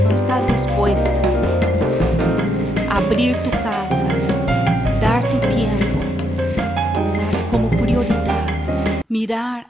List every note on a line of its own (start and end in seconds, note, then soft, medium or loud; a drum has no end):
0.00 0.44 G2 medium
0.00 0.26 D5 medium
0.10 0.30 B3 medium
0.10 0.30 D4 medium
0.10 0.30 F4 medium
0.10 0.30 G4 medium
0.10 high bongo medium
0.10 high conga soft
0.10 long guiro medium
0.29 0.65 G5 medium
0.29 high bongo soft
0.29 high conga soft
0.29 high timbale medium
0.38 0.78 B3 medium
0.38 0.78 D4 medium
0.38 0.78 F4 medium
0.38 0.78 G4 medium
0.48 1.37 C2 medium
0.48 high bongo soft
0.48 low bongo medium
0.48 high conga medium
0.48 high timbale medium
0.48 low timbale medium
0.48 short guiro medium
0.48 claves medium
0.67 0.77 F5 medium
0.67 high bongo soft
0.67 high conga soft
0.67 high timbale medium
0.67 short guiro medium
0.86 1.05 D#5 medium
0.86 high bongo loud
0.86 high conga soft
0.86 high timbale medium
0.86 long guiro medium
0.95 1.22 A#3 medium
0.95 1.22 D4 medium
0.95 1.22 D#4 medium
0.95 1.22 G4 medium
1.05 1.41 D5 medium
1.05 high bongo medium
1.05 high conga soft
1.05 high timbale medium
1.05 claves medium
1.24 high conga medium
1.24 high timbale loud
1.24 short guiro medium
1.33 1.62 A#3 medium
1.33 1.62 D4 medium
1.33 1.62 D#4 medium
1.33 1.63 F4 medium
1.42 1.78 F2 medium
1.42 2.16 C5 medium
1.42 high bongo medium
1.42 high conga soft
1.42 low timbale medium
1.42 short guiro medium
1.61 low bongo medium
1.61 high conga loud
1.61 low timbale medium
1.61 long guiro medium
1.61 claves medium
1.74 high conga medium
1.80 1.99 C2 medium
1.80 2.08 A3 medium
1.80 2.08 C4 medium
1.80 2.08 D#4 medium
1.80 2.08 G4 medium
1.80 low bongo medium
1.80 low timbale medium
2.00 2.90 A#1 medium
2.00 low bongo medium
2.00 low conga medium
2.00 low timbale medium
2.00 short guiro medium
2.13 low conga medium
2.19 2.38 A3 medium
2.19 2.37 C4 medium
2.19 2.38 D#4 medium
2.19 2.38 F4 medium
2.19 low bongo medium
2.19 low timbale medium
2.19 short guiro medium
2.25 low conga medium
2.37 2.63 D3 medium
2.37 2.63 G3 medium
2.37 2.64 G#3 soft
2.37 2.64 C4 medium
2.37 high bongo medium
2.37 high conga soft
2.37 high timbale medium
2.37 long guiro medium
2.37 claves medium
2.57 high bongo soft
2.57 high conga soft
2.76 2.95 D#5 medium
2.76 high bongo medium
2.76 high conga medium
2.76 high timbale medium
2.76 low timbale medium
2.76 short guiro medium
2.76 claves medium
2.95 3.49 F2 medium
2.95 3.13 D3 soft
2.95 3.13 G3 soft
2.95 3.13 G#3 soft
2.95 3.13 C4 soft
2.95 3.15 C#5 medium
2.95 high conga soft
2.95 high timbale medium
2.95 short guiro medium
3.14 3.33 D5 medium
3.14 high bongo medium
3.14 high conga soft
3.14 long guiro medium
3.33 3.52 D#5 medium
3.33 high bongo soft
3.33 high conga soft
3.33 high timbale medium
3.52 4.42 D#2 medium
3.52 3.71 F5 medium
3.52 high bongo soft
3.52 low bongo medium
3.52 high conga medium
3.52 high timbale medium
3.52 low timbale medium
3.52 short guiro medium
3.52 claves medium
3.71 3.90 F#5 medium
3.71 high bongo soft
3.71 high conga soft
3.71 high timbale medium
3.71 short guiro medium
3.90 5.39 C#3 medium
3.90 5.39 F3 medium
3.90 5.39 G3 soft
3.90 5.40 C4 medium
3.90 4.10 G5 medium
3.90 high bongo medium
3.90 high conga soft
3.90 long guiro medium
4.09 4.28 A#4 medium
4.09 high bongo soft
4.09 high conga soft
4.09 high timbale medium
4.09 claves medium
4.29 4.48 C#5 medium
4.29 high bongo medium
4.29 high conga medium
4.29 high timbale medium
4.29 low timbale medium
4.29 short guiro medium
4.47 4.83 A#1 medium
4.47 4.66 F5 medium
4.47 high conga soft
4.47 short guiro medium
4.67 4.85 G5 medium
4.67 high bongo medium
4.67 high conga soft
4.67 low conga medium
4.67 high timbale medium
4.67 long guiro medium
4.67 claves medium
4.85 5.03 G#1 medium
4.85 5.04 D#5 medium
4.85 high bongo soft
4.85 high conga soft
4.85 high timbale medium
5.04 5.94 A#1 medium
5.04 5.23 B4 medium
5.04 high bongo soft
5.04 low bongo medium
5.04 high conga medium
5.04 low timbale medium
5.04 short guiro medium
5.23 5.42 C#5 medium
5.23 high bongo soft
5.23 high conga soft
5.23 high timbale medium
5.23 short guiro medium
5.42 6.91 D3 medium
5.42 6.91 G3 medium
5.42 6.91 G#3 medium
5.42 6.91 C4 medium
5.42 5.54 C5 medium
5.42 high bongo medium
5.42 high conga soft
5.42 high timbale medium
5.42 long guiro medium
5.42 claves medium
5.62 high bongo soft
5.62 high conga soft
5.81 high bongo medium
5.81 high conga medium
5.81 high timbale loud
5.81 low timbale medium
5.81 short guiro medium
5.81 claves medium
5.99 6.53 F2 medium
5.99 high conga soft
5.99 high timbale medium
5.99 short guiro medium
6.19 high bongo medium
6.19 high conga soft
6.19 long guiro medium
6.38 6.57 C5 medium
6.38 high bongo soft
6.38 high conga soft
6.38 high timbale medium
6.57 7.46 F2 medium
6.57 6.76 F5 medium
6.57 high bongo soft
6.57 low bongo medium
6.57 high conga medium
6.57 high timbale medium
6.57 low timbale medium
6.57 short guiro medium
6.57 claves medium
6.76 6.95 G#5 loud
6.76 high bongo soft
6.76 high conga soft
6.76 high timbale medium
6.76 short guiro medium
6.95 7.21 G3 medium
6.95 7.21 G#3 medium
6.95 7.22 D#4 medium
6.95 7.32 G5 medium
6.95 high bongo medium
6.95 high conga soft
6.95 high timbale medium
6.95 long guiro medium
7.14 high bongo soft
7.14 high conga soft
7.14 claves medium
7.33 high bongo medium
7.33 high conga medium
7.33 low timbale medium
7.33 short guiro medium
7.52 7.88 A#1 medium
7.52 high conga soft
7.52 high timbale medium
7.52 short guiro medium
7.71 8.26 G3 medium
7.71 8.27 G#3 soft
7.71 8.27 C4 soft
7.71 8.27 D4 medium
7.71 high bongo medium
7.71 high conga soft
7.71 low conga medium
7.71 long guiro medium
7.71 claves medium
7.91 8.08 D2 medium
7.91 high conga soft
7.91 low conga medium
8.09 8.99 D#2 medium
8.09 8.29 F5 medium
8.09 low bongo medium
8.09 high conga medium
8.09 low timbale medium
8.09 short guiro medium
8.28 8.64 G5 medium
8.28 low bongo medium
8.28 high conga soft
8.28 low timbale loud
8.28 short guiro medium
8.47 high bongo medium
8.47 high conga soft
8.47 high timbale loud
8.47 long guiro medium
8.47 claves medium
8.67 9.02 G3 soft
8.67 9.02 C4 soft
8.67 9.02 C#4 medium
8.67 9.02 F4 soft
8.67 9.02 D#5 medium
8.67 high bongo soft
8.67 high conga soft
8.85 high bongo medium
8.85 high conga medium
8.85 high timbale medium
8.85 low timbale medium
8.85 short guiro medium
8.85 claves medium